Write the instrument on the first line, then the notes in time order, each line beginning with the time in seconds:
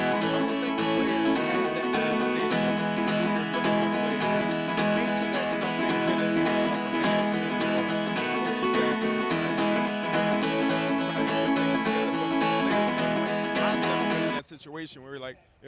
steel-string acoustic guitar
Already playing: E2 B2 E3 G#3 B3
0.11 E3 G#3 B3 E4
0.21 A2 E3 A3 C#4 E4
0.39 A3 C#4 E4
0.48 E3 A3 C#4 E4
0.67 A3 C#4 E4
0.78 A2 E3 A3 C#4 E4
0.96 A3 C#4 E4
1.06 E3 A3 C#4 E4
1.25 A3 C#4 E4
1.35 B2 D#3 A3 B3 F#4
1.54 A3 B3 F#4
1.64 D#3 A3 B3 F#4
1.82 A3 B3 F#4
1.93 B2 D#3 A3 B3 F#4
2.11 A3 B3 F#4
2.20 D#3 A3 B3 F#4
2.39 A3 B3 F#4
2.50 E2 B2 E3 G#3 B3 E4
2.67 E3 G#3 B3 E4
2.77 E3 G#3 B3 E4
2.96 E3 G#3 B3 E4
3.07 E2 B2 E3 G#3 B3 E4
3.25 E3 G#3 B3 E4
3.35 E3 G#3 B3 E4
3.53 E3 G#3 B3 E4
3.64 E2 B2 E3 G#3 B3 E4
3.81 E3 G#3 B3 E4
3.92 E3 G#3 B3 E4
4.10 E3 G#3 B3 E4
4.20 E2 B2 E3 G#3 B3 E4
4.39 E3 G#3 B3 E4
4.49 E3 G#3 B3 E4
4.67 E3 G#3 B3 E4
4.77 E2 B2 E3 G#3 B3 E4
4.95 E3 G#3 B3 E4
5.05 E3 G#3 B3 E4
5.22 E3 G#3 B3 E4
5.33 E2 B2 E3 G#3 B3 E4
5.51 E3 G#3 B3 E4
5.61 E3 G#3 B3 E4
5.79 E3 G#3 B3 E4
5.89 E2 B2 E3 G#3 B3 E4
6.07 E3 G#3 B3 E4
6.17 E3 G#3 B3 E4
6.36 E3 G#3 B3 E4
6.45 E2 B2 E3 G#3 B3 E4
6.64 E3 G#3 B3 E4
6.73 E3 G#3 B3 E4
6.93 E3 G#3 B3 E4
7.03 E2 B2 E3 G#3 B3 E4
7.21 E3 G#3 B3 E4
7.32 E3 G#3 B3 E4
7.49 E3 G#3 B3 E4
7.60 E2 B2 E3 G#3 B3 E4
7.77 E3 G#3 B3 E4
7.88 E3 G#3 B3 E4
8.06 E3 G#3 B3 E4
8.16 B2 D#3 A3 B3 F#4
8.34 A3 B3 F#4
8.45 D#3 A3 B3 F#4
8.62 A3 B3 F#4
8.73 B2 D#3 A3 B3 F#4
8.92 A3 B3 F#4
9.01 D#3 A3 B3 F#4
9.20 A3 B3 F#4
9.30 E2 B2 E3 G#3 B3 E4
9.48 E3 G#3 B3 E4
9.57 E2 B2 E3 G#3 B3 E4
9.76 E3 G#3 B3 E4
9.85 E3 G#3 B3 E4
10.03 E3 G#3 B3 E4
10.13 E2 B2 E3 G#3 B3 E4
10.31 E3 G#3 B3 E4
10.41 A2 E3 A3 C#4 E4
10.60 A3 C#4 E4
10.69 A2 E3 A3 C#4 E4
10.87 A3 C#4 E4
10.98 E3 A3 C#4 E4
11.16 A3 C#4 E4
11.27 A2 E3 A3 C#4 E4
11.45 A3 C#4 E4
11.56 A2 E3 A3 C#4 E4
11.74 A3 C#4 E4
11.84 A2 E3 A3 C#4 E4
12.03 A3 C#4 E4
12.13 E3 A3 C#4 E4
12.30 A3 C#4 E4
12.41 A2 E3 A3 C#4 E4
12.59 A3 C#4 E4
12.70 E2 B2 E3 G#3 B3 E4
12.87 E3 G#3 B3 E4
12.97 E2 B2 E3 G#3 B3 E4
13.15 E3 G#3 B3 E4
13.26 E3 G#3 B3 E4
13.43 E3 G#3 B3 E4
13.55 E2 B2 E3 G#3 B3 E4
13.72 E3 G#3 B3 E4
13.82 E2 B2 E3 G#3 B3 E4
13.99 E3 G#3 B3 E4
14.10 E2 B2 E3 G#3 B3 E4
14.28 E3 G#3 B3 E4